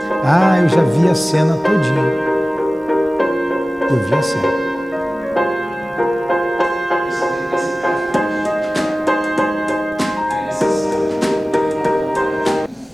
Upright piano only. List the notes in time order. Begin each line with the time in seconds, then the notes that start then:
Already playing: G#2 D#3 D#4 G#4 A#4 C5
0.10 D#4 G#4 C5
0.40 D#4 G#4 C5
0.71 G2 G3 D#4 G4 A#4
1.02 D#4 G4 A#4
1.33 D#4 G4 A#4
1.64 D#4 G4 C5
1.95 D#4 G4 A#4
2.26 D#4 G4 A#4
2.57 D#4 G4 A#4
2.88 D#4 G4 A#4
3.19 A#2 F3 C#4 A#4 C5
3.50 C#4 A#4 C5
3.81 C#4 A#4 C5
4.11 C#4 A#4 C5
4.43 C#4 A#4 C5
4.74 C5
4.92 D#5
5.22 C#5
5.36 C3 F4 G#4 C5
5.98 F4 G#4 A#4
6.29 F4 G#4 C5
6.59 F4 G#4 C5
6.90 F4 G#4 C5
7.21 F4 G#4 C5
7.52 F4 G#4 C5
7.83 F4 G#4 C5
8.14 G#2 D#3 D#4 G#4 C5
8.45 D#4 G#4 D#5
8.76 D#4 G#4 D#5
9.07 D#4 G#4 C5
9.37 D#4 G#4 C5
9.68 D#4 G#4 C5
9.99 C6
10.17 A#5
10.30 G#5
10.47 D#5
10.60 G2 G3 D#4 G4 A#4
10.91 D#4 G4 A#4
11.22 D#4 G4 A#4
11.53 D#4 G4 A#4
11.84 D#4 G4 A#4
12.15 D#4 G4 C5
12.46 D#4 G4 A#4 G5